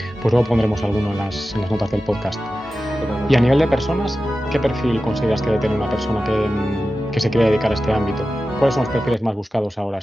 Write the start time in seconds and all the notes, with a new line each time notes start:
Already playing: A3 F#4 C#5
0.14 F#1 F#2 A3 F#4 C#5
0.33 D2 A3 F#4 D5
0.52 D2 A3 F#4 D5
0.71 D2 A3 F#4 D5
0.90 D2 A3 F#4 D5
1.10 D2 A3 F#4 D5
1.30 D2 A3 F#4 D5
1.51 A1 A2 A3 E4 C#5
1.70 A1 A2 A3 E4 C#5
1.91 A1 A2 A3 E4 C#5
2.10 A1 A2 A3 C#4 E4 C#5 E5
2.28 A1 A2 A3 F#4 C#5 F#5
2.33 D4 E4
2.50 A1 A2 A3 E4 C#5
2.62 C#4 E4 E5
2.71 C#2 D#3 E3 G#3 C#4 D#4 E4 G#4 D#5, triangle
2.91 D#3 E3 C#4 E4
3.08 D#3 G#3 D#4 E4 G#4 G#5
3.28 D#3 E3 C#4 D#4 E4 F#4 F#5
3.48 D#3 G#3 D#4 E4 G#4 G#5
3.67 D#3 E3 C#4 E4
3.85 D#3 G#3 B3 C#4 D#4 G#4 G#5
3.90 D#4
4.07 D#3 G#3 B3 G#4
4.25 D#3 G#3 B3 D#4 G#4 B4 B5
4.45 D#3 G#3 B3 C#4 E4 G#4 E5
4.64 D#3 G#3 D#4 F#4 F#5
4.84 D#3 G#3 B3 G#4
4.94 C#4 E4 E5
5.01 C#2 D#3 F#3 B3 D#4 B4 D#5
5.23 D#3 F#3 B3 F#4
5.41 D#3 F#3 C#4 D#4 F#4 F#5
5.60 D#3 F#3 B3 C#4 E4 F#4 E5
5.78 D#3 F#3 B3 D#4 F#4 F#5
5.98 D#3 F#3 B3 F#4
6.17 C#3 F#3 A3 C#4 F#4 A4 F#5
6.37 C#3 A3 F#4
6.55 F#3 C#4 F#4 A4 A5
6.74 C#3 A3 F#4
6.94 F#3 A3 C#4
7.12 C#3 A3 F#4
7.32 C#2 E3 G#3 B3 E4 B4 E5
7.50 E3 G#3 B3
7.70 C#2 E3 G#3 B3 E4 G#4 G#5
7.90 E3 G#3 B3 D#4 F#4 F#5
8.09 C#2 E3 G#3 B3 E4 G#4 G#5
8.27 E3 G#3 B3
8.47 C#2 B2 F#3 B3 D#4 F#4 F#5
8.67 F#3 B3 D#4
8.87 C#2 F#3 B3 D#4 F#4 B4 B5
9.05 F#3 B3 D#4 F#4 F#5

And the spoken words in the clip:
Pues luego pondremos alguno en las, en las notas del podcast. Totalmente. Y a nivel de personas, ¿qué perfil consideras que debe tener una persona que, mm, que se quiere dedicar a este ámbito? ¿Cuáles son los perfiles más buscados ahora?